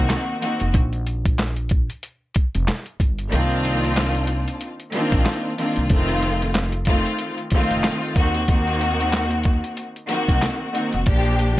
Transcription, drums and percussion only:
0.09 snare, clap, closed hi-hat
0.42 closed hi-hat
0.60 closed hi-hat
0.74 kick, closed hi-hat
0.93 closed hi-hat
1.07 closed hi-hat
1.26 kick, closed hi-hat
1.38 snare, clap, closed hi-hat
1.56 closed hi-hat
1.69 kick, closed hi-hat
1.90 closed hi-hat
2.03 closed hi-hat
2.35 kick, closed hi-hat
2.55 closed hi-hat
2.68 snare, clap, closed hi-hat
2.86 closed hi-hat
3.00 kick, closed hi-hat
3.19 closed hi-hat
3.32 closed hi-hat
3.51 closed hi-hat
3.65 closed hi-hat
3.84 closed hi-hat
3.96 snare, clap, closed hi-hat
4.15 closed hi-hat
4.27 closed hi-hat
4.48 closed hi-hat
4.61 closed hi-hat
4.80 closed hi-hat
4.92 closed hi-hat
5.12 kick, closed hi-hat
5.25 snare, clap, closed hi-hat
5.58 closed hi-hat
5.76 closed hi-hat
5.90 kick, closed hi-hat
6.09 closed hi-hat
6.22 closed hi-hat
6.42 closed hi-hat
6.54 snare, clap, closed hi-hat
6.72 closed hi-hat
6.85 kick, closed hi-hat
7.06 closed hi-hat
7.19 closed hi-hat
7.38 closed hi-hat
7.50 kick, closed hi-hat
7.71 closed hi-hat
7.83 snare, clap, closed hi-hat
8.16 kick, closed hi-hat
8.34 closed hi-hat
8.48 kick, closed hi-hat
8.67 closed hi-hat
8.81 closed hi-hat
9.01 closed hi-hat
9.12 snare, clap, closed hi-hat
9.31 closed hi-hat
9.44 kick, closed hi-hat
9.64 closed hi-hat
9.77 closed hi-hat
9.96 closed hi-hat
10.09 closed hi-hat
10.29 kick, closed hi-hat
10.42 snare, clap, closed hi-hat
10.75 closed hi-hat
10.92 closed hi-hat
11.06 kick, closed hi-hat
11.25 closed hi-hat
11.39 closed hi-hat

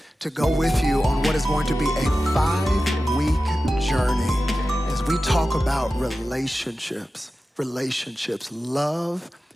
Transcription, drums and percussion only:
0.44 kick, closed hi-hat
0.64 closed hi-hat
0.74 kick
0.85 closed hi-hat
1.04 kick, closed hi-hat
1.24 finger snap, snare, closed hi-hat
1.35 cross-stick
1.45 closed hi-hat
1.66 closed hi-hat
1.85 closed hi-hat
2.06 kick, closed hi-hat
2.26 closed hi-hat
2.36 kick
2.46 closed hi-hat
2.51 closed hi-hat
2.56 closed hi-hat
2.62 closed hi-hat
2.66 kick, closed hi-hat
2.86 finger snap, snare, closed hi-hat
2.97 cross-stick
3.07 closed hi-hat
3.28 kick, closed hi-hat
3.68 kick, closed hi-hat
3.88 closed hi-hat
3.98 kick
4.09 closed hi-hat
4.29 kick, closed hi-hat
4.48 finger snap, snare, closed hi-hat
4.59 cross-stick
4.69 closed hi-hat
4.90 closed hi-hat
5.10 closed hi-hat
5.30 kick, closed hi-hat
5.50 closed hi-hat
5.61 kick
5.71 closed hi-hat
5.81 closed hi-hat
5.91 kick, closed hi-hat
6.11 finger snap, snare, closed hi-hat
6.21 cross-stick
6.31 closed hi-hat
6.52 kick, closed hi-hat
6.62 kick
6.72 open hi-hat

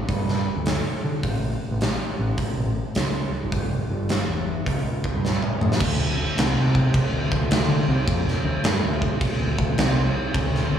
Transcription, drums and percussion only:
0.09 kick, open hi-hat
0.28 snare
0.66 snare, open hi-hat
1.23 kick, open hi-hat
1.81 snare, open hi-hat
2.38 kick, open hi-hat
2.95 snare, open hi-hat
3.52 kick, open hi-hat
4.09 snare, open hi-hat
4.66 kick, open hi-hat
5.04 kick
5.25 snare
5.42 mid tom
5.61 mid tom
5.72 snare
5.80 kick, crash
6.38 snare, crash
6.75 kick
6.94 kick, crash
7.32 kick
7.51 snare, crash
8.08 kick, crash
8.28 snare
8.64 snare, crash
9.02 kick
9.21 kick, crash
9.59 kick
9.78 snare, crash
10.34 kick, crash
10.55 snare

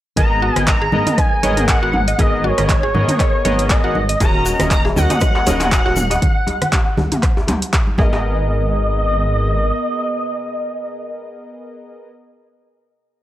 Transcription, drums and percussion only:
0.16 kick, closed hi-hat, high conga, low conga
0.56 cross-stick, closed hi-hat, low conga
0.67 kick, clap, closed hi-hat
0.92 high conga, low conga
1.06 closed hi-hat, mid tom, low conga
1.18 kick, cross-stick, closed hi-hat, high conga
1.43 closed hi-hat, high conga
1.57 closed hi-hat, mid tom
1.68 kick, clap, closed hi-hat
1.93 mid tom, high conga
2.08 closed hi-hat
2.18 kick, closed hi-hat, high conga, low conga
2.44 high conga
2.58 cross-stick, closed hi-hat, low conga
2.69 kick, clap, closed hi-hat
2.95 high conga, low conga
3.08 closed hi-hat, mid tom, low conga
3.20 kick, cross-stick, clap, closed hi-hat
3.45 closed hi-hat, mid tom, high conga
3.59 closed hi-hat
3.70 kick, clap, closed hi-hat
3.95 high conga
4.09 closed hi-hat
4.20 kick, closed hi-hat, high conga, djembe tone, low conga, shaker
4.46 shaker
4.59 cross-stick, closed hi-hat, djembe tone, low conga, shaker
4.71 kick, clap, closed hi-hat, shaker
4.85 djembe tone
4.96 high conga, low conga, djembe bass, shaker
5.10 closed hi-hat, mid tom, djembe slap, low conga, shaker
5.21 kick, cross-stick, closed hi-hat, djembe tone, high conga, shaker
5.35 djembe slap
5.47 closed hi-hat, djembe tone, high conga, djembe bass, shaker
5.60 closed hi-hat, mid tom, djembe slap, shaker
5.72 kick, clap, closed hi-hat, djembe slap, shaker
5.86 djembe tone
5.96 mid tom, high conga, shaker
6.10 closed hi-hat, djembe tone, shaker
6.22 kick, closed hi-hat, high conga, low conga
6.47 closed hi-hat, djembe tone, high conga
6.62 cross-stick, closed hi-hat, low conga
6.73 kick, clap, closed hi-hat, djembe tone
6.97 high conga, low conga, djembe bass
7.12 closed hi-hat, mid tom, djembe tone, low conga
7.23 kick, cross-stick, clap, closed hi-hat
7.37 djembe tone
7.48 closed hi-hat, mid tom, djembe slap, high conga, djembe bass
7.62 closed hi-hat
7.73 kick, clap, closed hi-hat, djembe tone
7.87 high conga
7.98 kick, high conga, djembe tone
8.13 djembe slap

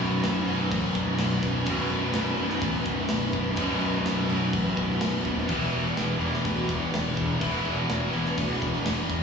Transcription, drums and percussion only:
0.23 snare, crash
0.48 crash
0.72 kick, crash
0.95 kick, crash
1.18 snare, crash
1.43 kick, crash
1.66 kick, crash
1.90 crash
2.14 snare, crash
2.37 crash
2.50 snare
2.61 kick, crash
2.85 kick, crash
3.09 snare, crash
3.32 kick, crash
3.56 kick, crash
3.81 crash
4.06 snare, crash
4.29 crash
4.53 kick, crash
4.77 kick, crash
5.01 snare, crash
5.25 kick, crash
5.49 kick, crash
5.73 crash
5.97 snare, crash
6.21 crash
6.34 snare
6.45 kick, crash
6.69 kick, crash
6.94 snare, crash
7.17 kick, crash
7.41 kick, crash
7.65 crash
7.89 snare, crash
8.13 crash
8.26 snare
8.37 kick, crash
8.62 kick, crash
8.86 snare, crash
9.09 kick, crash

